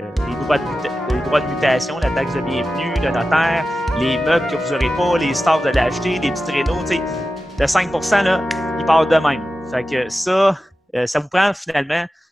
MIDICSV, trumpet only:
0, 0, Header, 1, 2, 480
1, 0, Start_track
1, 0, Key_signature, -6, "minor"
1, 0, Tempo, 464396
1, 163, Time_signature, 2, 2, 24, 8
1, 5923, Tempo, 459418
1, 11311, End_track
2, 0, Start_track
2, 0, Title_t, "Trumpet"
2, 0, Program_c, 0, 56
2, 175, Note_on_c, 0, 58, 81
2, 294, Note_on_c, 0, 63, 67
2, 309, Note_off_c, 0, 58, 0
2, 484, Note_on_c, 0, 66, 57
2, 499, Note_off_c, 0, 63, 0
2, 533, Note_on_c, 0, 65, 66
2, 549, Note_off_c, 0, 66, 0
2, 615, Note_on_c, 0, 66, 81
2, 630, Note_off_c, 0, 65, 0
2, 649, Note_on_c, 0, 68, 67
2, 664, Note_off_c, 0, 66, 0
2, 720, Note_on_c, 0, 66, 80
2, 736, Note_off_c, 0, 68, 0
2, 765, Note_on_c, 0, 63, 72
2, 780, Note_off_c, 0, 66, 0
2, 1001, Note_on_c, 0, 62, 72
2, 1017, Note_off_c, 0, 63, 0
2, 1115, Note_off_c, 0, 62, 0
2, 1121, Note_on_c, 0, 63, 75
2, 1178, Note_on_c, 0, 65, 65
2, 1194, Note_off_c, 0, 63, 0
2, 1252, Note_on_c, 0, 63, 74
2, 1268, Note_off_c, 0, 65, 0
2, 1840, Note_off_c, 0, 63, 0
2, 2105, Note_on_c, 0, 65, 83
2, 2275, Note_on_c, 0, 68, 73
2, 2290, Note_off_c, 0, 65, 0
2, 2489, Note_off_c, 0, 68, 0
2, 2522, Note_on_c, 0, 66, 79
2, 2598, Note_on_c, 0, 70, 76
2, 2613, Note_off_c, 0, 66, 0
2, 2718, Note_off_c, 0, 70, 0
2, 2743, Note_on_c, 0, 68, 66
2, 2976, Note_on_c, 0, 66, 73
2, 2991, Note_off_c, 0, 68, 0
2, 3053, Note_on_c, 0, 65, 96
2, 3069, Note_off_c, 0, 66, 0
2, 3183, Note_on_c, 0, 63, 77
2, 3198, Note_off_c, 0, 65, 0
2, 3441, Note_on_c, 0, 65, 73
2, 3456, Note_off_c, 0, 63, 0
2, 3561, Note_off_c, 0, 65, 0
2, 3561, Note_on_c, 0, 65, 76
2, 4032, Note_on_c, 0, 70, 84
2, 4047, Note_off_c, 0, 65, 0
2, 4179, Note_on_c, 0, 71, 76
2, 4195, Note_off_c, 0, 70, 0
2, 4441, Note_on_c, 0, 70, 79
2, 4457, Note_off_c, 0, 71, 0
2, 4517, Note_off_c, 0, 70, 0
2, 4517, Note_on_c, 0, 70, 86
2, 4658, Note_on_c, 0, 71, 84
2, 4674, Note_off_c, 0, 70, 0
2, 4901, Note_on_c, 0, 70, 79
2, 4916, Note_off_c, 0, 71, 0
2, 4987, Note_off_c, 0, 70, 0
2, 5024, Note_on_c, 0, 66, 96
2, 5145, Note_on_c, 0, 68, 63
2, 5159, Note_off_c, 0, 66, 0
2, 5253, Note_on_c, 0, 66, 88
2, 5268, Note_off_c, 0, 68, 0
2, 5417, Note_on_c, 0, 68, 74
2, 5432, Note_off_c, 0, 66, 0
2, 5501, Note_on_c, 0, 70, 86
2, 5516, Note_off_c, 0, 68, 0
2, 5951, Note_off_c, 0, 70, 0
2, 5965, Note_on_c, 0, 62, 86
2, 6118, Note_on_c, 0, 63, 72
2, 6134, Note_off_c, 0, 62, 0
2, 6362, Note_on_c, 0, 65, 67
2, 6378, Note_off_c, 0, 63, 0
2, 6437, Note_off_c, 0, 65, 0
2, 6447, Note_on_c, 0, 62, 69
2, 6568, Note_off_c, 0, 62, 0
2, 6568, Note_on_c, 0, 62, 70
2, 6661, Note_off_c, 0, 62, 0
2, 6702, Note_on_c, 0, 62, 69
2, 6901, Note_on_c, 0, 58, 78
2, 6917, Note_off_c, 0, 62, 0
2, 7617, Note_off_c, 0, 58, 0
2, 7875, Note_on_c, 0, 66, 74
2, 10576, Note_off_c, 0, 66, 0
2, 11311, End_track
0, 0, End_of_file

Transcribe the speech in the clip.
euh, des, droits de droits de mutation, la taxe de bienvenue, le notaire, les meubles que vous n'aurez pas, les staffs de l'acheter, des petits traîneaux. Le 5 là, il part de même. Fait que ça, euh, ça vous prend finalement